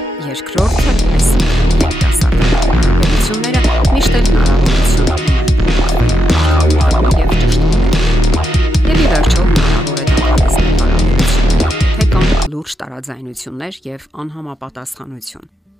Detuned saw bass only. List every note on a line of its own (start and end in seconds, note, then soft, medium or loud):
0.79 1.18 D#1 loud
1.19 1.38 F1 loud
1.40 1.79 D#1 loud
2.32 2.51 D#1 loud
2.73 2.81 A#1 loud
2.83 3.01 F1 loud
3.03 3.22 D#1 medium
4.05 4.44 D#1 loud
4.46 4.65 F1 loud
4.66 5.06 D#1 loud
5.58 5.77 D#1 loud
5.99 6.08 A#1 medium
6.09 6.28 F1 loud
7.32 7.71 D#1 loud
7.72 7.91 F1 loud
7.93 8.32 D#1 medium
8.85 9.04 D#1 loud
9.26 9.34 A#1 loud
9.36 9.55 F1 loud
9.56 9.75 D#1 loud
10.58 10.97 D#1 loud
10.99 11.18 F1 loud
11.19 11.59 D#1 medium
12.11 12.30 D#1 loud